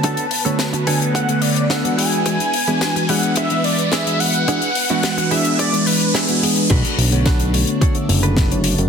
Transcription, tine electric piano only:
\new Staff \with { instrumentName = "Tine electric piano" } { \time 4/4 \key b \dorian \tempo 4 = 108 <d a b cis' fis'>16 r8 <d a b fis' cis''>8. <d a b fis' cis''>8. <d a b a' cis''>4 <e gis b d' fis'>8. | <e gis b d' fis'>16 r8 <e gis b d' fis'>8. <e gis b d' fis'>8. <e gis b d' b'>4 <e gis b d' fis'>8. | <e b d' fis'>16 r8 <e gis b d' fis'>8. <e gis b d' fis'>8. <e gis b d' b'>4 <e gis b d' fis'>16 <e gis b d' gis'>8 | r8. <d a b fis' cis''>8. <d a b fis' cis''>8. <d a b a' cis''>4 <d a b fis' cis''>8. | }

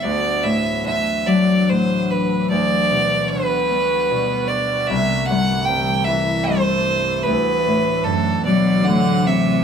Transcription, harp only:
\new Staff \with { instrumentName = "Harp" } { \clef bass \time 3/4 \key d \mixolydian \tempo 4 = 75 d,8 a,8 d8 fis8 a,4 | d,8 b,8 d8 b8 b,4 | c,8 g,8 c8 e8 g,4 | d,8 a,8 d8 fis8 a,4 | }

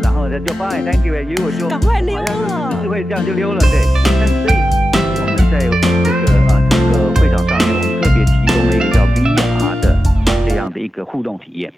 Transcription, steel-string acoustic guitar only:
\new Staff \with { instrumentName = "Steel-string acoustic guitar" } { \time 4/4 \key f \major \tempo 4 = 135 << { r4 <f a c' f'>8 <c' f'>8 r4 <f a c' f'>4 | r4 <f bes d' f'>4 r4 <f bes d' f'>4 | r4 <e g c' e'>8 <c' e'>8 r4 <e g c' e'>4 | r4 <f a c' f'>4 r4 <f a c' f'>4 |
r4 <f a c' f'>4 r4 <f a c' f'>4 | r4 <f bes d' f'>8 <d' f'>8 r2 | } \\ { f,2 c2 | bes,2 f,2 | c2 g,2 | f,2 c2 |
f,2 c2 | bes,2 a,4 bes,4 | } >> }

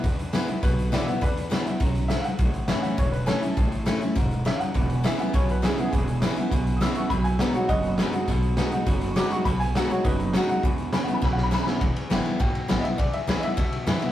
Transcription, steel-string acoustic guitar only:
\new Staff \with { instrumentName = "Steel-string acoustic guitar" } { \time 4/4 \key e \major \tempo 4 = 204 << { r4 <e gis b e'>8 <b e'>8 r4 <e gis b e'>8 <b e'>8 | r4 <e gis b e'>8 <b e'>8 r2 | r4 <e a cis' e'>4 r4 <e a cis' e'>8 <cis' e'>8 | r4 <e a cis' e'>8 <cis' e'>8 r2 |
r4 <e gis b e'>8 <b e'>8 r4 <e gis b e'>8 <b e'>8 | r4 <e gis b e'>8 <b e'>8 r4 <e gis b e'>8 <b e'>8 | r4 <fis b dis' fis'>8 <dis' fis'>8 r4 <fis b dis' fis'>8 <dis' fis'>8 | r4 <fis b dis' fis'>8 <dis' fis'>8 r4 <fis b dis' fis'>8 <dis' fis'>8 |
r4 <fis b dis' fis'>8 <dis' fis'>8 r4 <fis b dis' fis'>8 <dis' fis'>8 | r4 <e gis b e'>8 <b e'>8 r4 <e gis b e'>8 <b e'>8 | r4 <e gis b e'>4 r4 <e gis b e'>8 <b e'>8 | r4 <e gis b e'>8 <b e'>8 r4 <e gis b e'>8 <b e'>8 | } \\ { e,2 b,2 | e,2 fis,4 gis,4 | a,2 e,2 | a,2 gis,4 fis,4 |
e,2 b,2 | e,2 b,2 | b,2 fis,2 | b,2 fis,2 |
b,2 fis,2 | e,2 b,2 | e,2 b,2 | e,2 b,2 | } >> }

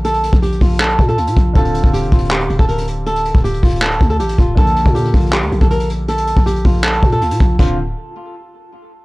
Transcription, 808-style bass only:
\new Staff \with { instrumentName = "808-style bass" } { \clef bass \time 4/4 \key d \minor \tempo 4 = 159 bes,,8. bes,,8. bes,,4 bes,8 d,16 bes,16 bes,,8 | d,,8. d,,8 f,,16 d,,4 d,,16 d,,4~ d,,16~ | d,,8. d,,8. d,,4 d,8 a,,8 d,,8 | bes,,8. bes,8. bes,,8. d,16 bes,,16 bes,,4~ bes,,16~ |
bes,,8. bes,,8. bes,,4 bes,8 d,16 bes,16 bes,,8 | d,,4 r2. | }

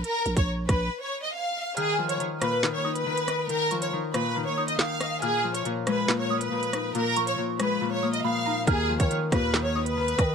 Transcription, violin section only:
\new Staff \with { instrumentName = "Violin section" } { \time 4/4 \key bes \phrygian \tempo 4 = 139 bes'8. des''16 r8 ces''8. des''8 ees''16 f''4 | aes'8. des''16 r8 ces''8. des''8 ces''4~ ces''16 | bes'8. des''16 r8 ces''8. des''8 ees''16 f''4 | aes'8. des''16 r8 ces''8. des''8 ces''4~ ces''16 |
bes'8. des''16 r8 ces''8. des''8 ees''16 f''4 | aes'8. des''16 r8 ces''8. des''8 ces''4~ ces''16 | }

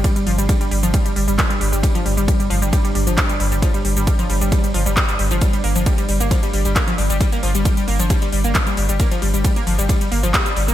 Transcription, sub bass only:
\new Staff \with { instrumentName = "Sub bass" } { \clef bass \time 4/4 \key g \minor \tempo 4 = 134 r8 g,,16 g,,16 r8 g,,16 g,,16 r8 g,,16 g,,16 r8 g,,16 g,,16 | r8 g,,16 g,,16 r8 g,,16 g,,16 r8 g,,16 g,,16 r8 g,,16 g,,16 | r8 g,,16 g,,16 r8 g,,16 g,,16 r8 g,,16 g,,16 r8 g,,16 g,,16 | r8 g,,16 g,,16 r8 g,,16 g,,16 r8 g,,16 g,,16 r8 g,,16 g,,16 |
r8 g,,16 g,,16 r8 g,,16 g,,16 r8 g,,16 g,,16 r8 g,,16 g,,16 | r8 g,,16 g,,16 r8 g,,16 g,,16 r8 g,,16 g,,16 r8 g,,16 g,,16 | }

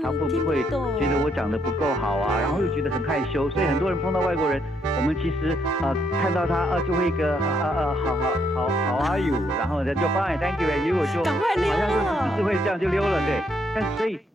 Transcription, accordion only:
\new Staff \with { instrumentName = "Accordion" } { \time 4/4 \key c \major \tempo 4 = 188 r4 <c' f' a'>8 <c' f' a'>8 r4 <c' f' a'>8 r8 | r4 <c' f' a'>8 <c' f' a'>8 r4 <c' f' a'>8 r8 | r4 <d' g' a'>8 <d' g' a'>8 r4 <d' g' b'>8 r8 | r4 <d' g' a'>8 <d' g' a'>8 r4 <d' g' a'>8 r8 |
r4 <e' g' c''>8 <e' g' c''>8 r4 <e' g' c''>8 r8 | r4 <e' g' c''>8 <e' g' c''>8 r4 <e' g' c''>8 r8 | r4 <e' g' c''>8 <e' g' c''>8 r4 <e' g' c''>8 r8 | r4 <e' g' c''>8 <e' g' c''>8 r4 <e' g' c''>8 r8 |
r8 <e' g' c''>8 <e' g' b'>8 r4. <e' g' c''>8 r8 | r8 <e' g' c''>8 <e' g' c''>8 r4. <e' g' c''>8 r8 | r8 <d' f' a'>8 <d' f' a'>8 r4. <d' f' a'>8 r8 | }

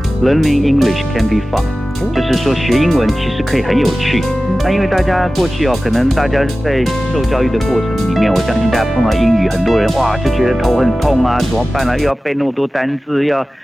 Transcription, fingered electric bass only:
\new Staff \with { instrumentName = "Fingered electric bass" } { \clef bass \time 4/4 \key g \major \tempo 4 = 79 g,,4. g,,4 g,,8 a,,8 fis,,8 | g,,8. g,,4.~ g,,16 fis,,8 g,,8 g,,8 | a,,4. a,,4 a,,8 c,8 fis,,8 | g,,8. g,,4.~ g,,16 fis,,8 g,,8 fis,,8 | }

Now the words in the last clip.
：“Learning English can be fun。” 就是说，学英文其实可以很有趣。那因为大家过去哦，可能大家在受教育的过程里面，我相信大家碰到英语，很多人哇就觉得头很痛啊，怎么办、啊？又要背那么多单字，要